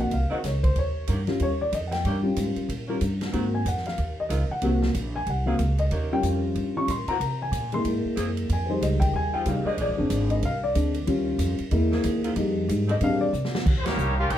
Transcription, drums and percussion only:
0.11 kick, ride
0.44 kick, snare, hi-hat pedal, ride
0.64 kick, ride
0.76 kick, ride
1.07 kick, hi-hat pedal, ride
1.27 snare, ride
1.40 kick, ride
1.73 kick, hi-hat pedal, ride
1.92 snare, ride
2.05 kick, ride
2.36 kick, hi-hat pedal, ride
2.56 ride
2.69 kick, ride
3.01 kick, hi-hat pedal, ride
3.21 snare, ride
3.33 kick, ride
3.66 kick, hi-hat pedal, ride
3.77 snare
3.86 snare, ride
3.98 kick, ride
4.30 kick, hi-hat pedal, ride
4.62 kick, ride
4.82 snare
4.95 kick, hi-hat pedal, ride
5.27 kick, ride
5.59 kick, hi-hat pedal, ride
5.78 ride
5.91 kick, ride
6.23 kick, hi-hat pedal, ride
6.55 kick, ride
6.88 kick, hi-hat pedal, ride
7.08 ride
7.20 kick, ride
7.53 kick, hi-hat pedal, ride
7.72 ride
7.85 kick, ride
8.17 kick, hi-hat pedal, ride
8.37 ride
8.49 kick, ride
8.82 kick, hi-hat pedal, ride
9.01 kick, ride
9.14 kick
9.46 kick, hi-hat pedal, ride
9.78 kick, ride
10.10 kick, hi-hat pedal, ride
10.30 ride
10.43 kick, ride
10.75 kick, hi-hat pedal, ride
10.94 ride
11.07 kick, ride
11.39 kick, hi-hat pedal, ride
11.59 ride
11.71 kick, ride
11.92 snare
12.04 kick, hi-hat pedal, ride
12.24 ride
12.36 kick, ride
12.69 kick, hi-hat pedal, ride
12.89 ride
13.01 kick, ride
13.33 hi-hat pedal
13.45 snare
13.55 snare
13.66 kick, crash
13.86 snare, ride
13.98 hi-hat pedal
14.30 kick, ride

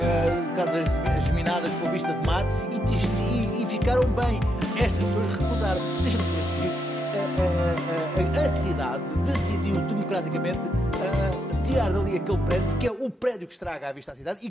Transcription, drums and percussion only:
0.27 closed hi-hat
0.67 closed hi-hat
0.86 kick
1.06 kick, closed hi-hat
1.26 kick
1.46 snare, closed hi-hat
1.66 snare
1.85 closed hi-hat
2.25 kick, closed hi-hat
3.04 snare, closed hi-hat
3.43 closed hi-hat
3.82 kick, closed hi-hat
4.02 kick
4.22 kick, closed hi-hat
4.42 kick
4.61 snare, closed hi-hat
4.81 kick, snare
5.01 open hi-hat
5.40 closed hi-hat
6.19 cross-stick, closed hi-hat
6.58 closed hi-hat
6.98 closed hi-hat
7.38 closed hi-hat
7.77 cross-stick, closed hi-hat
7.98 cross-stick
8.17 closed hi-hat
8.56 closed hi-hat
9.35 cross-stick, closed hi-hat
9.74 closed hi-hat
10.14 closed hi-hat
10.54 closed hi-hat
10.93 cross-stick, closed hi-hat
11.13 cross-stick
11.32 closed hi-hat
11.72 closed hi-hat
12.51 cross-stick, closed hi-hat

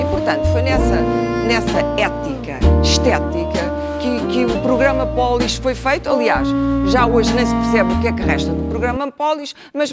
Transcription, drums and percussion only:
0.75 brush sweep
1.67 brush sweep, snare, hi-hat pedal
2.61 brush sweep, snare
3.54 brush sweep, snare, hi-hat pedal
4.17 snare
4.48 brush sweep, snare
5.40 brush sweep, snare, hi-hat pedal
6.34 brush sweep
7.27 brush sweep, snare, hi-hat pedal
7.89 snare
8.20 brush sweep

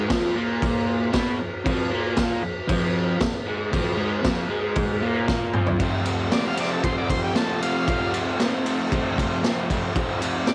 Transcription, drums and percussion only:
0.10 kick, snare, crash
0.62 kick, crash
1.13 kick, snare, crash
1.66 kick, crash
2.17 kick, snare, crash
2.69 kick, crash
3.21 kick, snare, crash
3.73 kick, crash
4.24 kick, snare, crash
4.76 kick, crash
5.28 kick, snare
5.54 mid tom
5.67 floor tom
5.80 kick, ride
6.05 ride
6.32 snare, ride
6.57 ride
6.84 kick, ride
7.10 kick, ride
7.36 snare, ride
7.62 ride
7.88 kick, ride
8.14 ride
8.40 snare, ride
8.66 ride
8.92 kick, ride
9.18 kick, ride
9.44 snare, ride
9.70 kick, ride
9.95 kick, ride
10.22 ride
10.47 snare, ride

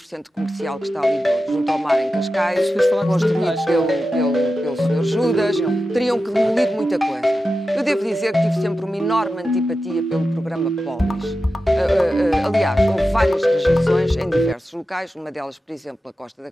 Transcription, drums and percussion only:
11.00 calabash thump
11.10 calabash click
11.21 calabash click
11.44 calabash thump, calabash click
11.55 calabash click
11.89 calabash thump
12.00 calabash click
12.11 calabash click
12.33 calabash thump
12.44 calabash click
12.77 calabash thump
12.88 calabash click
13.22 calabash thump
13.33 calabash click
13.66 calabash thump
13.77 calabash click
13.88 calabash click
14.10 calabash thump, calabash click
14.21 calabash click

